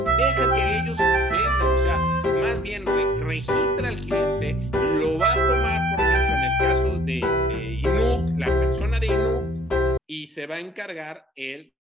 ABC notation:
X:1
M:4/4
L:1/8
Q:1/4=193
K:C
V:1 name="Accordion"
e e2 g2 z a g | e d c4 z2 | z8 | z8 |
z e2 g3 a g- | g3 z4 z | z8 | z8 |]
V:2 name="Upright piano"
z2 [EGc] z3 [EGc] z | z2 [EGc] z3 [EGc] z | z2 [DGB] z3 [DGB] z | z2 [DGd] z3 [DGB] z |
z2 [EGc] z3 [EGB] z | z2 [EGc] z3 [EGB] z | z2 [EGc] z3 [EGc] z | z2 [EGc] z3 [EGc] z |]
V:3 name="Upright bass" clef=bass
C,,4 E,,2 C,,2 | C,,4 E,,2 C,,2 | G,,,4 B,,,2 G,,,2 | G,,,4 B,,,2 G,,,2 |
C,,4 E,,2 C,,2 | C,,4 E,,2 C,,2 | C,,4 E,,2 C,,2 | C,,4 E,,2 C,,2 |]